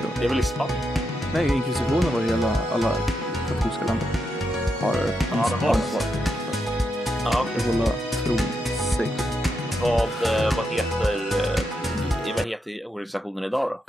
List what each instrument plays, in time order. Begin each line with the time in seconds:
Already playing: clean electric guitar B2 B3 D#4 F#4 B4, grand piano B3 G#4, string machine B4 D#5 F#5 D#6
0.03 closed hi-hat
0.15 picked electric bass B1, clean electric guitar B2 B3 D#4 F#4 B4, closed hi-hat
0.29 picked electric bass F#1, grand piano B3 G#4, closed hi-hat
0.43 kick, closed hi-hat
0.56 high tom
0.68 picked electric bass B1, clean electric guitar B2 B3 D#4 F#4 B4, grand piano B3 G#4, closed hi-hat
0.82 picked electric bass B1, closed hi-hat
0.96 kick, snare, closed hi-hat
1.09 high tom
1.22 picked electric bass F#1, clean electric guitar E3 B3 E4 F#4 G#4, closed hi-hat
1.35 picked electric bass F#1, closed hi-hat, high tom
1.49 grand piano G#4 B4, string machine G#5 E6, kick, closed hi-hat
1.75 picked electric bass E1, clean electric guitar E3 B3 E4 F#4 G#4, grand piano E4 G#4, closed hi-hat
1.88 picked electric bass E1, closed hi-hat, high tom
2.02 grand piano G#4 B4, kick, snare, closed hi-hat
2.15 closed hi-hat
2.28 picked electric bass E2, clean electric guitar E3 B3 E4 F#4 G#4, closed hi-hat
2.41 picked electric bass E1, grand piano G#4 B4, closed hi-hat
2.55 kick, closed hi-hat
2.81 picked electric bass G#1, clean electric guitar E3 B3 E4 F#4 G#4, grand piano G#4 B4, closed hi-hat
2.95 picked electric bass G#1, closed hi-hat
3.08 kick, snare, closed hi-hat
3.21 grand piano G#4 B4
3.34 picked electric bass E1, clean electric guitar A#3 C#4 F#4 A#4, closed hi-hat
3.48 picked electric bass E1, closed hi-hat, high tom
3.61 grand piano E4 G#4, string machine A#4 C#5 C#6, kick, closed hi-hat
3.87 picked electric bass F#1, clean electric guitar A#3 C#4 F#4 A#4, closed hi-hat
4.01 picked electric bass F#1, closed hi-hat, high tom
4.14 grand piano F#4 A#4, kick, snare, closed hi-hat
4.28 closed hi-hat
4.41 picked electric bass F#1, clean electric guitar A#3 C#4 F#4 A#4, closed hi-hat
4.54 picked electric bass E1, grand piano A#4 C#5, closed hi-hat
4.67 kick, closed hi-hat
4.81 high tom
4.94 picked electric bass F#1, clean electric guitar A#3 C#4 F#4 A#4, grand piano C#5 E5, closed hi-hat
5.07 picked electric bass F#1, closed hi-hat
5.21 kick, snare, closed hi-hat
5.34 closed hi-hat, high tom
5.46 picked electric bass F#2, clean electric guitar G#2 B3 D#4 G#4 B4, closed hi-hat
5.60 picked electric bass F#2, closed hi-hat, high tom
5.74 grand piano B3 G#4, string machine B4 D#5 G#5 D#6, kick, closed hi-hat, crash, cabasa
5.87 cabasa
6.00 picked electric bass G#1, clean electric guitar G#2 B3 D#4 G#4 B4, grand piano G#3 E4, open hi-hat, cabasa
6.13 picked electric bass G#1, closed hi-hat, high tom, cabasa
6.26 grand piano B3 G#4, kick, snare, clap, closed hi-hat, cabasa
6.40 closed hi-hat, cabasa
6.53 picked electric bass G#2, clean electric guitar G#2 B3 D#4 G#4 B4, open hi-hat, cabasa
6.67 picked electric bass G#1, grand piano B3 G#4, closed hi-hat, cabasa
6.80 kick, closed hi-hat, cabasa
6.93 cabasa
7.06 picked electric bass B1, clean electric guitar G#2 B3 D#4 G#4 B4, grand piano B3 G#4, open hi-hat, cabasa
7.20 picked electric bass B1, closed hi-hat, cabasa
7.33 kick, snare, clap, closed hi-hat, cabasa
7.46 grand piano D#4 F#4, cabasa
7.59 picked electric bass G#1, clean electric guitar B2 B3 D#4 F#4 B4, open hi-hat, cabasa
7.73 picked electric bass G#1, closed hi-hat, high tom, cabasa
7.86 grand piano B3 D#4, string machine F#5, kick, closed hi-hat, cabasa
7.99 cabasa
8.12 picked electric bass B1, clean electric guitar B2 B3 D#4 F#4 B4, open hi-hat, cabasa
8.26 picked electric bass B1, closed hi-hat, high tom, cabasa
8.39 grand piano B3 G#4, kick, snare, clap, closed hi-hat, cabasa
8.52 closed hi-hat, cabasa
8.65 picked electric bass B1, clean electric guitar B2 B3 D#4 F#4 B4, open hi-hat, cabasa
8.79 picked electric bass F#1, grand piano B3 G#4, closed hi-hat, cabasa
8.92 kick, closed hi-hat, cabasa
9.05 high tom, cabasa
9.18 picked electric bass B1, clean electric guitar B2 B3 D#4 F#4 B4, grand piano B3 G#4, open hi-hat, cabasa
9.32 picked electric bass B1, closed hi-hat, cabasa
9.45 kick, snare, clap, closed hi-hat, cabasa
9.59 high tom, cabasa
9.71 picked electric bass F#1, clean electric guitar E3 B3 E4 F#4 G#4, open hi-hat, cabasa
9.85 picked electric bass F#1, closed hi-hat, high tom, cabasa
9.98 grand piano G#4 B4, string machine G#5 E6, kick, closed hi-hat, cabasa
10.12 cabasa
10.25 picked electric bass E1, clean electric guitar E3 B3 E4 F#4 G#4, grand piano E4 G#4, open hi-hat, cabasa
10.38 picked electric bass E1, closed hi-hat, high tom, cabasa
10.51 grand piano G#4 B4, kick, snare, clap, closed hi-hat, cabasa
10.65 closed hi-hat, cabasa
10.77 picked electric bass E2, clean electric guitar E3 B3 E4 F#4 G#4, open hi-hat, cabasa
10.91 picked electric bass E1, grand piano G#4 B4, closed hi-hat, cabasa
11.04 kick, closed hi-hat, cabasa
11.18 cabasa
11.30 picked electric bass G#1, clean electric guitar E3 B3 E4 F#4 G#4, grand piano G#4 B4, open hi-hat, cabasa
11.44 picked electric bass G#1, closed hi-hat, cabasa
11.58 kick, snare, clap, closed hi-hat, cabasa
11.71 grand piano G#4 B4, cabasa
11.84 picked electric bass E1, clean electric guitar A#3 C#4 F#4 A#4, open hi-hat, cabasa
11.97 picked electric bass E1, closed hi-hat, high tom, cabasa
12.11 grand piano E4 G#4, string machine A#4 C#5 C#6, kick, closed hi-hat, cabasa
12.24 closed hi-hat, cabasa
12.37 picked electric bass F#1, clean electric guitar A#3 C#4 F#4 A#4, open hi-hat, cabasa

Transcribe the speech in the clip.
Jo. Det är väl i Spanien? Nej, inkvisitionen var hela, alla katolska länder har ett Ja, ans- var det ansvar för att Ja, okej. behålla tron sacred. Vad, eh, vad, heter, eh, vad heter organisationen idag då?